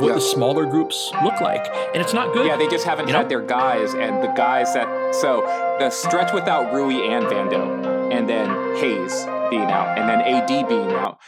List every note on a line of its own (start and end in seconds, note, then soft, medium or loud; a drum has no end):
0.00 0.52 F3 medium
0.00 0.84 G4 medium
0.00 2.77 G4 medium
0.00 2.07 A#4 medium
0.00 1.75 C5 medium
0.00 1.25 D#5 medium
0.00 0.93 F5 medium
0.05 0.14 A#4 medium
0.12 0.21 G5 medium
0.20 0.28 A#4 medium
0.27 0.36 G5 medium
0.34 0.43 A#4 medium
0.41 0.84 G5 medium
0.55 low woodblock soft
1.07 2.94 A#5 medium
1.12 2.97 G3 medium
1.12 3.20 G5 medium
1.12 1.31 G5 medium
1.12 1.30 G5 loud
1.12 high woodblock medium
1.29 1.42 F5 loud
1.29 1.46 F5 medium
1.42 1.73 D#5 medium
1.42 1.77 D#5 medium
1.42 1.69 D#5 medium
1.69 1.86 C5 medium
1.69 4.08 D#5 medium
1.74 1.90 C5 medium
1.74 3.60 C5 medium
1.74 low woodblock soft
1.87 2.05 C5 medium
1.91 2.07 C5 medium
2.03 3.59 A#2 medium
2.03 3.28 A#4 medium
2.03 2.96 A#4 medium
2.03 4.90 A#4 medium
2.37 3.61 F3 soft
2.37 high woodblock medium
2.67 3.91 A#3 soft
2.97 4.22 C4 soft
2.97 3.26 A#4 medium
2.97 low woodblock soft
3.59 5.44 C3 medium
3.59 4.03 C5 medium
3.59 4.83 C5 medium
3.59 4.34 C5 medium
3.59 high woodblock medium
4.08 4.38 G5 medium
4.08 6.15 G5 medium
4.22 low woodblock soft
4.36 5.44 F5 medium
4.36 4.86 F5 medium
4.36 4.56 F5 medium
4.57 4.63 F6 soft
4.57 4.59 G6 soft
4.63 4.71 C6 soft
4.63 4.65 D#6 soft
4.71 4.75 A#5 soft
4.76 4.81 F5 medium
4.76 4.78 G5 soft
4.81 4.98 C5 medium
4.81 4.99 C5 medium
4.81 5.24 C5 medium
4.81 4.86 D#5 medium
4.81 high woodblock medium
4.98 5.30 C5 medium
4.98 5.17 C5 medium
5.14 6.95 A#4 medium
5.14 5.23 C5 medium
5.21 5.31 A#4 medium
5.21 5.33 A#4 medium
5.29 5.47 C5 medium
5.29 6.78 C5 medium
5.29 5.47 C5 medium
5.44 6.03 F5 medium
5.44 5.90 F5 loud
5.44 5.91 F5 medium
5.44 low woodblock soft
6.03 7.84 F3 medium
6.03 6.32 F5 medium
6.03 6.19 F5 loud
6.03 6.46 F5 medium
6.03 high woodblock medium
6.21 6.37 D#5 medium
6.32 6.46 F5 medium
6.32 6.43 F5 medium
6.41 6.50 G5 medium
6.47 8.69 F5 medium
6.47 6.66 F5 medium
6.64 6.78 D#5 medium
6.64 6.83 D#5 medium
6.64 9.04 D#5 medium
6.64 low woodblock soft
6.79 6.96 C5 medium
6.79 7.24 C5 medium
6.79 7.06 C5 medium
6.94 7.25 A#4 medium
6.94 8.17 A#4 medium
7.21 8.43 C3 medium
7.21 7.90 C5 medium
7.21 8.10 C5 medium
7.25 7.34 C5 medium
7.25 high woodblock medium
7.32 7.42 D#5 medium
7.40 7.48 C5 medium
7.47 7.58 D#5 medium
7.54 8.79 G3 soft
7.54 7.66 C5 medium
7.64 7.73 D#5 medium
7.71 7.80 C5 medium
7.79 7.90 D#5 medium
7.83 9.09 C4 soft
7.83 low woodblock soft
7.89 8.17 C5 medium
8.10 8.48 C5 medium
8.17 10.67 A#4 medium
8.17 8.50 A#4 medium
8.44 9.70 C3 medium
8.44 8.54 C5 medium
8.49 9.29 C5 medium
8.49 8.67 C5 loud
8.49 high woodblock medium
8.55 8.62 C5 medium
8.62 8.97 A#4 medium
8.62 8.70 C5 medium
8.70 8.77 C5 medium
8.77 8.86 C5 medium
8.87 8.94 C5 soft
8.94 9.00 C5 medium
8.94 9.20 C5 medium
9.01 9.09 C5 medium
9.09 10.35 C5 medium
9.09 low woodblock soft
9.19 9.29 F5 medium
9.27 10.26 D#5 medium
9.27 9.59 D#5 medium
9.27 9.58 D#5 medium
9.56 9.71 G5 medium
9.56 11.05 G5 medium
9.56 9.70 G5 loud
9.69 11.05 F3 medium
9.69 10.66 F5 loud
9.69 9.80 F5 medium
9.69 high woodblock medium
9.74 11.05 F5 medium
9.78 9.87 G5 medium
9.85 10.35 F5 medium
10.02 11.05 C4 soft
10.27 11.05 D#5 medium
10.32 11.05 F4 soft
10.32 10.61 C5 medium
10.32 10.93 C5 medium
10.32 low woodblock soft
10.61 10.93 A#4 medium
10.61 10.95 A#4 loud
10.67 11.05 A#4 medium
10.90 11.05 C3 medium
10.90 11.05 C5 medium
10.90 11.05 C5 loud
10.94 11.05 C5 medium
10.94 high woodblock medium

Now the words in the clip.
what Yeah. the smaller groups look like, and it's not good. Yeah, they just haven't had know? their guys, and the guys that so the stretch without Rui and Vando, and then Hayes being out, and then AD being out,